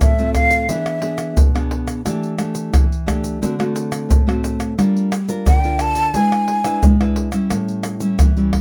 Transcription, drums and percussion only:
0.01 pandeiro, tamborim, shaker, surdo
0.19 pandeiro, shaker
0.35 pandeiro, tamborim, shaker, surdo
0.51 pandeiro, shaker
0.69 pandeiro, shaker, surdo
0.86 pandeiro, tamborim, shaker
1.02 pandeiro
1.18 pandeiro, tamborim, shaker
1.37 pandeiro, shaker, surdo
1.56 pandeiro, tamborim, shaker
1.71 pandeiro
1.88 pandeiro, tamborim, shaker
2.06 pandeiro, tamborim, shaker, surdo
2.23 pandeiro, shaker
2.39 pandeiro, tamborim, shaker
2.55 pandeiro, shaker
2.74 pandeiro, tamborim, shaker, surdo
2.92 pandeiro, shaker
3.08 pandeiro, tamborim, shaker, surdo
3.24 pandeiro, shaker
3.43 pandeiro, shaker, surdo
3.60 pandeiro, tamborim, shaker
3.76 pandeiro, shaker
3.92 pandeiro, tamborim, shaker
4.11 pandeiro, shaker, surdo
4.29 pandeiro, tamborim, shaker
4.44 pandeiro, shaker
4.60 pandeiro, tamborim, shaker
4.79 pandeiro, tamborim, shaker, surdo
4.97 pandeiro, shaker
5.12 pandeiro, tamborim, shaker
5.29 pandeiro, shaker
5.46 pandeiro, tamborim, shaker, surdo
5.64 pandeiro, shaker
5.79 pandeiro, tamborim, shaker
5.95 pandeiro, shaker
6.14 pandeiro, shaker, surdo
6.32 pandeiro, tamborim, shaker
6.48 pandeiro
6.64 pandeiro, tamborim, shaker
6.83 pandeiro, shaker, surdo
7.01 pandeiro, tamborim, shaker
7.16 pandeiro
7.32 pandeiro, tamborim, shaker
7.50 pandeiro, tamborim, shaker, surdo
7.68 pandeiro, shaker
7.83 pandeiro, tamborim, shaker
8.00 pandeiro, shaker
8.19 pandeiro, tamborim, shaker, surdo
8.37 pandeiro, shaker
8.53 pandeiro, tamborim, surdo

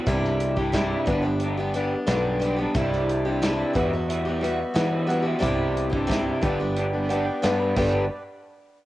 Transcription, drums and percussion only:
0.07 kick, closed hi-hat
0.25 snare
0.40 closed hi-hat
0.57 kick
0.74 kick, snare, closed hi-hat
1.07 kick, closed hi-hat
1.40 closed hi-hat
1.74 closed hi-hat
2.07 snare, closed hi-hat
2.42 closed hi-hat
2.75 kick, closed hi-hat
2.93 snare
3.09 closed hi-hat
3.42 snare, closed hi-hat
3.75 kick, closed hi-hat
4.10 closed hi-hat
4.44 closed hi-hat
4.75 snare, closed hi-hat
5.10 closed hi-hat
5.43 kick, closed hi-hat
5.77 closed hi-hat
5.93 kick
6.10 kick, snare, closed hi-hat
6.42 kick, closed hi-hat
6.76 closed hi-hat
7.10 closed hi-hat
7.43 snare, closed hi-hat
7.76 kick, crash

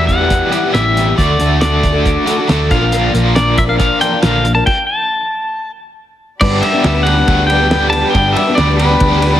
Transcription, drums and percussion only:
0.09 kick, closed hi-hat
0.30 kick, closed hi-hat
0.52 closed hi-hat
0.75 snare, closed hi-hat
0.97 closed hi-hat
1.18 kick, closed hi-hat
1.40 closed hi-hat
1.61 snare, closed hi-hat
1.83 kick, closed hi-hat
2.06 kick, closed hi-hat
2.27 closed hi-hat
2.49 snare, closed hi-hat
2.71 kick, closed hi-hat
2.92 closed hi-hat
3.15 closed hi-hat
3.36 snare, closed hi-hat
3.58 kick, closed hi-hat
3.80 kick, closed hi-hat
4.01 closed hi-hat
4.23 snare, closed hi-hat
4.45 closed hi-hat
4.67 kick, crash
6.41 kick, crash
6.63 ride
6.84 snare, ride
7.07 ride
7.28 kick, ride
7.50 ride
7.71 snare, ride
7.93 ride
8.15 kick, ride
8.36 ride
8.58 snare, ride
8.79 ride
9.00 kick, ride
9.12 snare
9.22 ride

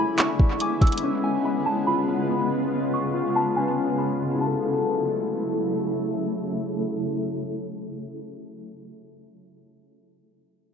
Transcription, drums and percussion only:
0.18 clap, closed hi-hat
0.39 kick
0.60 closed hi-hat
0.81 kick, closed hi-hat
0.87 closed hi-hat
0.92 closed hi-hat
0.98 closed hi-hat

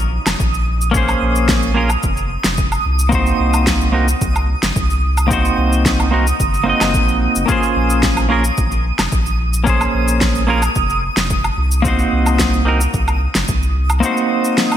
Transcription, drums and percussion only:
0.27 snare, cabasa, low woodblock
0.40 kick, cabasa
0.54 cabasa
0.81 cabasa
0.94 kick, cabasa
1.09 cabasa, low woodblock
1.36 cabasa
1.49 kick, snare, cabasa
1.63 cabasa
1.90 cabasa, low woodblock
2.03 kick, cabasa
2.17 cabasa
2.44 snare, cabasa
2.57 kick, cabasa
2.72 cabasa, low woodblock
2.99 cabasa
3.12 kick, cabasa
3.26 cabasa
3.54 cabasa, low woodblock
3.67 kick, snare, cabasa
3.81 cabasa
4.08 cabasa
4.21 kick, cabasa
4.36 cabasa, low woodblock
4.63 snare, cabasa
4.76 kick, cabasa
4.90 cabasa
5.17 cabasa, low woodblock
5.31 kick, cabasa
5.45 cabasa
5.72 cabasa
5.85 kick, snare, cabasa
6.00 cabasa, low woodblock
6.27 cabasa
6.40 kick, cabasa
6.54 cabasa
6.81 snare, cabasa, low woodblock
6.94 kick, cabasa
7.08 cabasa
7.36 cabasa
7.49 kick, cabasa
7.63 cabasa
7.90 cabasa
8.03 kick, snare, cabasa
8.17 cabasa, low woodblock
8.44 cabasa
8.57 kick, cabasa
8.72 cabasa
8.99 snare, cabasa, low woodblock
9.12 kick, cabasa
9.26 cabasa
9.54 cabasa
9.67 kick, cabasa
9.81 cabasa, low woodblock
10.08 cabasa
10.21 kick, snare, cabasa
10.35 cabasa
10.62 cabasa, low woodblock
10.75 kick, cabasa
10.90 cabasa
11.17 snare, cabasa
11.30 kick, cabasa
11.44 cabasa, low woodblock
11.71 cabasa
11.85 kick, cabasa
11.99 cabasa
12.26 cabasa, low woodblock
12.39 kick, snare, cabasa
12.53 cabasa
12.81 cabasa
12.94 kick, cabasa
13.08 cabasa, low woodblock
13.35 snare, cabasa
13.48 kick, cabasa
13.63 cabasa
13.90 cabasa, low woodblock
14.03 cabasa
14.17 cabasa
14.44 cabasa
14.58 snare, cabasa
14.72 cabasa, low woodblock

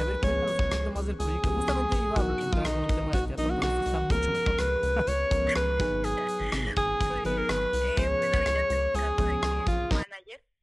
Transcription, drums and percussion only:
0.23 kick, closed hi-hat
0.47 closed hi-hat
0.59 kick
0.71 cross-stick, closed hi-hat
0.96 closed hi-hat
1.20 closed hi-hat
1.44 kick, closed hi-hat
1.68 cross-stick, closed hi-hat
1.92 kick, closed hi-hat
2.16 kick, closed hi-hat
2.41 closed hi-hat
2.53 kick
2.65 cross-stick, closed hi-hat
2.89 kick, closed hi-hat
3.13 kick, closed hi-hat
3.37 closed hi-hat
3.62 cross-stick, closed hi-hat
3.86 closed hi-hat
4.10 kick, closed hi-hat
4.35 closed hi-hat
4.46 kick
4.58 cross-stick, closed hi-hat
4.83 closed hi-hat
5.07 closed hi-hat
5.31 kick, closed hi-hat
5.55 cross-stick, closed hi-hat
5.80 kick, closed hi-hat
6.04 closed hi-hat
6.28 closed hi-hat
6.52 cross-stick, closed hi-hat
6.76 kick, closed hi-hat
7.01 kick, closed hi-hat
7.25 closed hi-hat
7.49 cross-stick, closed hi-hat
7.73 closed hi-hat
7.97 kick, closed hi-hat
8.22 closed hi-hat
8.34 kick
8.46 cross-stick, closed hi-hat
8.70 closed hi-hat
8.94 closed hi-hat
9.18 kick, closed hi-hat
9.42 cross-stick, closed hi-hat
9.67 kick, closed hi-hat
9.91 kick, snare

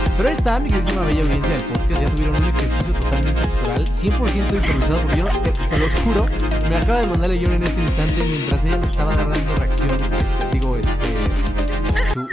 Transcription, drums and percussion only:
0.06 kick, closed hi-hat
0.27 closed hi-hat
0.38 kick
0.48 closed hi-hat
0.69 closed hi-hat
0.90 snare, closed hi-hat
1.12 kick, closed hi-hat
1.23 snare
1.33 kick, closed hi-hat
1.54 closed hi-hat
1.59 closed hi-hat
1.75 kick, closed hi-hat
1.96 closed hi-hat
2.07 kick
2.17 closed hi-hat
2.38 closed hi-hat
2.59 snare, closed hi-hat
2.81 kick, closed hi-hat
3.02 closed hi-hat
3.23 closed hi-hat
3.28 closed hi-hat
3.44 kick, closed hi-hat
3.65 closed hi-hat
3.76 kick
3.86 closed hi-hat
4.07 closed hi-hat
4.29 snare, closed hi-hat
4.50 kick, closed hi-hat
4.61 snare
4.71 kick, closed hi-hat
4.92 closed hi-hat
4.97 closed hi-hat
5.13 kick, closed hi-hat
5.34 closed hi-hat
5.45 kick
5.55 closed hi-hat
5.76 closed hi-hat
5.98 snare, closed hi-hat
6.19 kick, closed hi-hat
6.40 closed hi-hat
6.61 closed hi-hat
6.67 closed hi-hat
6.82 kick, closed hi-hat
7.03 closed hi-hat
7.14 kick
7.24 closed hi-hat
7.45 kick, closed hi-hat
7.67 snare, closed hi-hat
7.88 kick, closed hi-hat
7.99 snare
8.09 kick, closed hi-hat
8.30 closed hi-hat
8.35 closed hi-hat
8.51 kick, closed hi-hat
8.72 closed hi-hat
8.83 kick
8.93 closed hi-hat
9.14 closed hi-hat
9.35 snare, closed hi-hat
9.57 kick, closed hi-hat
9.78 closed hi-hat
9.99 closed hi-hat
10.05 closed hi-hat
10.20 kick, closed hi-hat
10.41 closed hi-hat
10.52 kick
10.62 closed hi-hat
10.83 closed hi-hat
11.04 snare, closed hi-hat
11.26 kick, closed hi-hat
11.37 snare
11.47 kick, closed hi-hat
11.68 closed hi-hat
11.73 closed hi-hat
11.89 kick, closed hi-hat
12.10 closed hi-hat

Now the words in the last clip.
Pero ahí está, mi queridísima bella audiencia del podcast, ya tuvieron un ejercicio totalmente actoral, 100% improvisado, porque yo, no- te- se los juro, me acaba de mandar León en este instante, mientras ella me estaba dando reacción, este, digo, este, su,